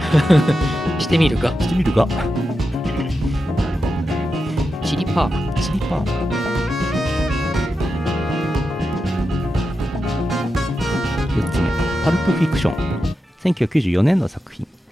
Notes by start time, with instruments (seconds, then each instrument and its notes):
0.00 fingered electric bass D#2, bass trombone F#2, tenor saxophone G#3, trumpet F#4, snare
0.09 clean electric guitar F3 F#3 C#4 F4 G#4, tine electric piano G#3 C#4 F#4, closed hi-hat, shekere
0.34 fingered electric bass D#3, clean electric guitar F3 C#4 F4 G#4, open hi-hat, high conga, shekere
0.50 low conga
0.61 fingered electric bass D#2, clean electric guitar C#3, kick, snare, closed hi-hat, high conga, shekere
0.73 tine electric piano G#3 C#4 D#4, closed hi-hat
0.85 fingered electric bass D#2, clean electric guitar F3 C#4 F4 G#4, snare, closed hi-hat, shekere
0.99 snare, low conga
1.10 fingered electric bass F#2, clean electric guitar D#3 C#4 F4 G#4, muted clean electric guitar stroke, closed hi-hat, shekere
1.24 kick, closed hi-hat, high conga
1.35 clean electric guitar C#3 F4 G#4, muted clean electric guitar stroke, kick, snare, closed hi-hat, shekere
1.48 fingered electric bass A#1, tine electric piano G#3 C#4 D#4
1.60 fingered electric bass A#1, clean electric guitar F3 C4 C#4 G#4, kick, snare, closed hi-hat, low conga, shekere
1.73 fingered electric bass A#1, kick, closed hi-hat
1.85 clean electric guitar C4 C#4 G#4, kick, snare, closed hi-hat, high conga, shekere
1.98 fingered electric bass A#1, clean electric guitar G#3, snare, closed hi-hat
2.10 clean electric guitar F3 C4 G#4, tine electric piano G#3 C#4 F4, snare, closed hi-hat, shekere
2.24 clean electric guitar F3, closed hi-hat
2.35 fingered electric bass A#2, clean electric guitar C4 C#4, open hi-hat, high conga, shekere
2.49 clean electric guitar G#3, snare
2.59 fingered electric bass A#1, kick, closed hi-hat, high conga, shekere
2.73 clean electric guitar C#3, tine electric piano G#3 C#4 F4, closed hi-hat
2.84 fingered electric bass A#1, clean electric guitar C4 C#4 G#4, snare, closed hi-hat, shekere
2.97 clean electric guitar C3, snare, closed hi-hat, low conga
3.09 fingered electric bass C#2, closed hi-hat, shekere
3.21 clean electric guitar C#3, kick, snare, closed hi-hat, high conga
3.34 clean electric guitar C4 C#4 G#4, kick, open hi-hat, shekere
3.46 fingered electric bass F2, clean electric guitar D#3, tine electric piano G#3 C#4 F4, closed hi-hat
3.57 fingered electric bass D#2, clean electric guitar F#3 C#4 F4 G#4, kick, closed hi-hat, low conga, shekere
3.72 fingered electric bass D#2, kick
3.82 clean electric guitar F3 C#4 F4 G#4, kick, closed hi-hat, high conga, shekere
3.96 fingered electric bass D#2, snare, high conga
4.08 clean electric guitar F3 F#3 C#4 F4 G#4, tine electric piano G#3 C#4 F4, snare, closed hi-hat, shekere
4.32 fingered electric bass D#3, clean electric guitar C#4 G#4, muted clean electric guitar stroke, snare, open hi-hat, high conga, shekere
4.46 snare, low conga
4.57 fingered electric bass D#2, clean electric guitar C#3, kick, closed hi-hat, high conga, shekere
4.71 tine electric piano G#3 C#4 F#4, snare, closed hi-hat
4.81 fingered electric bass D#2, clean electric guitar D#3 C#4 F4 G#4, snare, closed hi-hat, shekere
4.97 snare, low conga
5.06 fingered electric bass F#2, clean electric guitar D#3 F#3 C#4 F4 G#4, closed hi-hat, shekere
5.20 kick, snare, closed hi-hat, high conga
5.31 clean electric guitar C#3 F4 G#4, muted clean electric guitar stroke, kick, closed hi-hat, shekere
5.45 fingered electric bass A#1, tine electric piano G#3 C#4 F4
5.56 fingered electric bass A#1, clean electric guitar F3 G#3 C#4 F4 C5, kick, snare, closed hi-hat, low conga, shekere
5.69 fingered electric bass A#1, kick, closed hi-hat
5.81 clean electric guitar C#4 F4 C5, kick, closed hi-hat, high conga, shekere
5.94 fingered electric bass A#1, clean electric guitar G#3, snare, closed hi-hat
6.06 clean electric guitar G#3 F4 C5, tine electric piano G#3 C#4 F4, muted clean electric guitar stroke, closed hi-hat, shekere
6.20 clean electric guitar F3, closed hi-hat
6.30 fingered electric bass A#2, bass trombone A#2, tenor saxophone A#3, clean electric guitar C#4 F4 C5, trumpet A#4, snare, open hi-hat, high conga, shekere
6.44 clean electric guitar G#3, low conga
6.55 fingered electric bass A#1, kick, closed hi-hat, high conga, shekere
6.67 clean electric guitar C#3, tine electric piano G#3 C#4 F4, tenor saxophone C#4, trumpet C#5, closed hi-hat
6.71 bass trombone C#3
6.80 fingered electric bass A#1, clean electric guitar C#4 F4 C5, snare, closed hi-hat, shekere
6.92 clean electric guitar C3, bass trombone D#3, tenor saxophone D#4, trumpet D#5, snare, closed hi-hat, low conga
7.05 fingered electric bass C#2, clean electric guitar G#3 C#4 F4 C5, closed hi-hat, shekere
7.18 muted clean electric guitar stroke, kick, snare, closed hi-hat, high conga
7.28 bass trombone C#3, tenor saxophone C#4, clean electric guitar C#4 F4 C5, trumpet C#5, kick, open hi-hat, high conga
7.32 shekere
7.43 fingered electric bass F2, clean electric guitar D#3, tine electric piano G#3 C#4 F4, snare, closed hi-hat
7.53 fingered electric bass D#2, bass trombone A#2, clean electric guitar F#3 F4, tenor saxophone C#4, trumpet A#4, muted clean electric guitar stroke, kick, closed hi-hat, low conga, shekere
7.69 fingered electric bass D#2, kick, snare
7.78 bass trombone G#2, clean electric guitar F3 C#4 F4 G#4, tenor saxophone A#3, trumpet G#4, kick, closed hi-hat, high conga
7.83 snare, shekere
7.92 fingered electric bass D#2, high conga
8.06 clean electric guitar F3 F#3 C#4 F4 G#4, tine electric piano G#3 C#4 F4, closed hi-hat, shekere
8.29 fingered electric bass D#3, clean electric guitar F3 C#4 F4 G#4, open hi-hat, high conga, shekere
8.43 low conga
8.55 fingered electric bass D#2, clean electric guitar C#3, kick, closed hi-hat, high conga, shekere
8.70 tine electric piano G#3 C#4 F4, closed hi-hat
8.79 fingered electric bass D#2, clean electric guitar C#4 F4 G#4, snare, closed hi-hat, shekere
8.93 snare, low conga
9.04 fingered electric bass F#2, clean electric guitar F#3 C#4 F4 G#4, muted clean electric guitar stroke, closed hi-hat, shekere
9.19 kick, snare, closed hi-hat, high conga
9.29 clean electric guitar C#3 C#4 F4 G#4, kick, closed hi-hat, shekere
9.42 fingered electric bass A#1, tine electric piano G#3 C#4 F4
9.54 fingered electric bass A#1, clean electric guitar F3 C4 C#4 G#4, kick, closed hi-hat, low conga, shekere
9.69 fingered electric bass A#1, kick, closed hi-hat
9.79 clean electric guitar C4 C#4 G#4, kick, closed hi-hat, high conga
9.84 shekere
9.92 fingered electric bass A#1, clean electric guitar G#3, snare, closed hi-hat, high conga
10.02 clean electric guitar F3 C4 C#4 G#4, tine electric piano G#3 C#4 F4
10.07 closed hi-hat, shekere
10.19 clean electric guitar F3, closed hi-hat
10.30 bass trombone F2, fingered electric bass A#2, tenor saxophone F3, clean electric guitar C4 C#4 G#4, trumpet F4, open hi-hat, high conga, shekere
10.44 clean electric guitar A#3, snare
10.55 fingered electric bass A#1, bass trombone C#3, tenor saxophone C#4, trumpet C#5, kick, closed hi-hat, high conga, shekere
10.68 clean electric guitar C#3, tine electric piano G#3 C#4 F4, snare, closed hi-hat
10.78 fingered electric bass A#1, bass trombone A#2, clean electric guitar C4 C#4 G#4, trumpet A#4, snare, closed hi-hat, shekere
10.83 tenor saxophone A#3
10.91 clean electric guitar C3, snare, closed hi-hat, low conga
11.03 fingered electric bass C#2, clean electric guitar F3 C4 C#4 G#4, closed hi-hat, shekere
11.17 bass trombone G#2, clean electric guitar C#3, tenor saxophone G#3, trumpet G#4, kick, snare, closed hi-hat, high conga
11.29 bass trombone A#2, clean electric guitar C4 C#4 G#4, tenor saxophone C#4, trumpet A#4, kick, open hi-hat, shekere
11.41 fingered electric bass F2, clean electric guitar D#3, tine electric piano G#3 C#4 F4, closed hi-hat
11.54 fingered electric bass D#2, clean electric guitar F#3 C#4 F4 G#4, kick, closed hi-hat, low conga, shekere
11.67 fingered electric bass D#2, kick
11.79 clean electric guitar F3 C#4 F4 G#4, kick, snare, closed hi-hat, high conga, shekere
11.91 fingered electric bass D#2, high conga
12.03 clean electric guitar F3, tine electric piano G#3 C#4 F4, closed hi-hat, shekere
12.27 fingered electric bass D#3, clean electric guitar F3 C#4 F4 G#4, open hi-hat, high conga, shekere
12.43 snare
12.53 fingered electric bass D#2, clean electric guitar C#3, kick, snare, high conga, shekere
12.66 tine electric piano G#3 C#4 F4
12.78 fingered electric bass D#2, clean electric guitar F3 C#4 F4 G#4, tine electric piano F5, kick, shekere
12.91 mid tom, low conga
13.03 fingered electric bass F#2, clean electric guitar D#3, tine electric piano D#5, kick, shekere